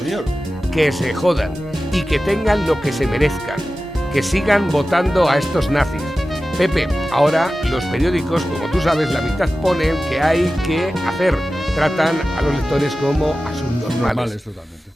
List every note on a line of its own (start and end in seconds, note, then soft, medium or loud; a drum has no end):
0.08 0.24 F4 medium
0.08 closed hi-hat medium
0.27 0.41 C#2 medium
0.27 0.42 F4 medium
0.27 kick medium
0.27 closed hi-hat medium
0.45 0.60 F#2 medium
0.45 0.60 C#4 medium
0.45 closed hi-hat medium
0.63 1.20 F2 loud
0.63 0.79 D#4 medium
0.63 kick medium
0.63 closed hi-hat medium
0.82 0.97 C#4 medium
0.82 closed hi-hat medium
1.00 1.16 C#4 medium
1.00 snare loud
1.00 closed hi-hat medium
1.19 1.34 C#4 medium
1.19 closed hi-hat medium
1.37 1.51 D#2 loud
1.37 1.53 D#4 medium
1.37 kick loud
1.37 closed hi-hat medium
1.55 1.70 D#3 medium
1.55 1.71 D#4 medium
1.55 closed hi-hat medium
1.73 1.89 D#2 medium
1.73 1.90 C#4 medium
1.73 snare loud
1.73 closed hi-hat medium
1.92 1.99 G2 medium
1.92 2.08 D#4 medium
1.92 2.01 C#5 medium
1.92 kick medium
1.92 closed hi-hat medium
2.09 2.39 D#2 medium
2.09 2.26 D#4 medium
2.09 2.45 C5 medium
2.09 kick loud
2.09 closed hi-hat medium
2.28 2.44 C#4 medium
2.28 closed hi-hat medium
2.45 2.76 D#2 medium
2.45 2.84 A#4 loud
2.45 kick loud
2.45 closed hi-hat medium
2.65 2.81 C#4 medium
2.65 closed hi-hat medium
2.83 3.02 A#2 medium
2.83 3.00 C#4 medium
2.83 3.02 G4 medium
2.83 snare loud
2.83 closed hi-hat loud
3.02 3.20 G2 medium
3.02 3.18 C#4 medium
3.02 3.22 G#4 medium
3.02 kick medium
3.02 closed hi-hat medium
3.20 3.36 F#2 medium
3.20 3.37 F4 medium
3.20 3.58 A#4 medium
3.20 kick loud
3.20 closed hi-hat medium
3.39 3.55 F4 medium
3.39 closed hi-hat medium
3.58 3.74 C#4 medium
3.58 snare loud
3.58 closed hi-hat medium
3.76 3.92 F4 medium
3.76 closed hi-hat medium
3.95 4.10 C#2 medium
3.95 4.11 F4 medium
3.95 4.34 C5 medium
3.95 kick loud
3.95 snare soft
3.95 closed hi-hat medium
4.14 4.28 F#2 medium
4.14 4.29 C#4 medium
4.14 snare soft
4.14 closed hi-hat medium
4.32 4.89 F2 medium
4.32 4.48 D#4 medium
4.32 4.51 C#5 medium
4.32 kick loud
4.32 snare soft
4.32 closed hi-hat medium
4.51 4.66 C#4 medium
4.51 4.68 A#4 medium
4.51 closed hi-hat medium
4.69 4.85 C#4 medium
4.69 snare loud
4.69 closed hi-hat medium
4.87 5.04 C#4 medium
4.87 5.10 G#4 medium
4.87 closed hi-hat medium
5.06 5.20 D#2 loud
5.06 5.22 D#4 medium
5.06 5.25 A#4 medium
5.06 kick loud
5.06 closed hi-hat medium
5.25 5.39 D#3 medium
5.25 5.40 D#4 medium
5.25 5.54 C5 medium
5.25 snare soft
5.25 closed hi-hat medium
5.43 5.57 D#2 medium
5.43 5.59 C#4 medium
5.43 snare loud
5.43 closed hi-hat medium
5.56 5.70 C#5 medium
5.61 5.68 G2 medium
5.61 5.77 D#4 medium
5.61 kick medium
5.61 closed hi-hat medium
5.69 5.83 D#5 medium
5.80 6.08 D#2 medium
5.80 5.95 D#4 medium
5.80 6.02 A#4 medium
5.80 kick loud
5.80 closed hi-hat medium
5.98 6.13 C#4 medium
5.98 6.17 C5 medium
5.98 snare soft
5.98 closed hi-hat medium
6.16 6.59 D#2 medium
6.16 6.32 D#4 medium
6.16 6.23 C#5 medium
6.16 kick loud
6.16 closed hi-hat medium
6.30 6.41 D#5 medium
6.34 6.50 C#4 medium
6.34 closed hi-hat medium
6.41 6.64 C5 medium
6.53 6.69 C#4 medium
6.53 snare loud
6.53 closed hi-hat loud
6.67 6.80 C#5 medium
6.72 6.86 D#2 medium
6.72 6.88 C#4 medium
6.72 kick medium
6.72 closed hi-hat medium
6.79 6.86 D#5 loud
6.86 6.93 D#5 medium
6.90 7.04 F#2 medium
6.90 7.06 F4 medium
6.90 7.11 C#5 medium
6.90 kick loud
6.90 closed hi-hat medium
7.08 7.25 F4 medium
7.08 7.30 C5 medium
7.08 closed hi-hat medium
7.26 7.43 C#4 medium
7.26 7.46 C#5 loud
7.26 snare loud
7.26 closed hi-hat medium
7.45 7.62 F4 medium
7.45 7.63 D#5 medium
7.45 closed hi-hat medium
7.63 7.78 C#2 medium
7.63 7.80 F4 medium
7.63 7.78 F5 loud
7.63 kick loud
7.63 snare soft
7.63 closed hi-hat medium
7.76 7.95 F#5 loud
7.82 7.96 F#2 loud
7.82 7.98 C#4 medium
7.82 snare soft
7.82 closed hi-hat medium
8.00 8.57 F2 loud
8.00 8.16 D#4 medium
8.00 kick loud
8.00 closed hi-hat medium
8.18 8.34 C#4 medium
8.18 snare soft
8.18 closed hi-hat medium
8.36 8.52 C#4 medium
8.36 8.48 A#4 medium
8.36 snare loud
8.36 closed hi-hat loud
8.49 8.62 C5 medium
8.55 8.71 C#4 medium
8.55 snare soft
8.55 closed hi-hat medium
8.61 8.73 A#4 medium
8.72 8.88 D#2 loud
8.72 8.89 D#4 loud
8.72 8.87 C#5 loud
8.72 kick loud
8.72 closed hi-hat medium
8.85 8.98 D#5 loud
8.92 9.07 D#3 medium
8.92 9.08 D#4 medium
8.92 closed hi-hat medium
8.97 9.34 F5 loud
9.10 9.25 D#2 medium
9.10 9.26 C#4 medium
9.10 snare loud
9.10 closed hi-hat medium
9.28 9.36 G2 loud
9.28 9.44 D#4 medium
9.28 kick medium
9.28 closed hi-hat medium
9.47 9.76 D#2 medium
9.47 9.63 D#4 medium
9.47 kick loud
9.47 snare soft
9.47 closed hi-hat medium
9.65 9.81 C#4 medium
9.65 9.85 C5 loud
9.65 closed hi-hat medium
9.83 10.12 D#2 loud
9.83 10.00 D#4 loud
9.83 10.23 C#5 loud
9.83 kick loud
9.83 closed hi-hat medium
10.02 10.19 C#4 medium
10.02 closed hi-hat medium
10.21 10.38 D#2 medium
10.21 10.37 C#4 medium
10.21 10.57 D#5 medium
10.21 snare medium
10.33 snare medium
10.39 10.56 F2 medium
10.39 10.55 C#4 medium
10.45 snare loud
10.57 11.14 F#2 loud
10.57 10.66 F#4 medium
10.57 10.74 F#4 medium
10.57 kick loud
10.57 crash loud
10.76 10.92 C#4 medium
10.76 10.85 G#4 medium
10.76 ride medium
10.94 11.10 C#4 medium
10.94 11.34 A#4 loud
10.94 snare loud
11.13 11.29 D#4 medium
11.13 ride medium
11.31 11.60 F#2 medium
11.31 11.47 C#4 medium
11.31 11.51 C#5 medium
11.31 kick loud
11.31 ride medium
11.49 11.65 D#4 medium
11.49 12.02 C#5 loud
11.49 ride medium
11.68 11.83 F#2 loud
11.68 11.83 C#4 medium
11.68 kick loud
11.68 ride medium
11.86 12.15 F#3 medium
11.86 12.02 D#4 medium
11.86 ride medium
12.04 12.21 F4 medium
12.04 12.23 A#4 medium
12.04 snare loud
12.04 ride loud
12.23 12.38 F2 medium
12.23 12.39 C#4 medium
12.23 12.63 A#4 loud
12.23 kick medium
12.23 ride medium
12.41 12.56 E2 loud
12.41 12.58 E4 medium
12.41 kick loud
12.41 ride medium
12.60 12.75 B1 loud
12.60 12.76 B3 medium
12.60 13.16 G#4 medium
12.60 kick medium
12.60 ride medium
12.78 12.95 C#4 medium
12.78 snare loud
12.78 ride medium
12.97 13.13 D#4 medium
12.97 ride medium
13.15 13.72 E2 medium
13.15 13.31 C#4 medium
13.15 13.68 G#4 medium
13.15 kick loud
13.15 snare soft
13.15 ride medium
13.34 13.50 D#4 medium
13.34 ride medium
13.51 13.68 C#4 medium
13.51 ride medium
13.70 13.86 D#4 medium
13.70 ride medium
13.88 14.05 E4 medium
13.88 snare loud
13.88 ride medium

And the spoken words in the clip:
Señor. Que se jodan y que tengan lo que se merezcan. Que sigan votando a estos nazis. Pepe, ahora los periódicos, como tú sabes, la mitad ponen que hay que hacer. Tratan a los lectores como a sus normales. normales, totalmente.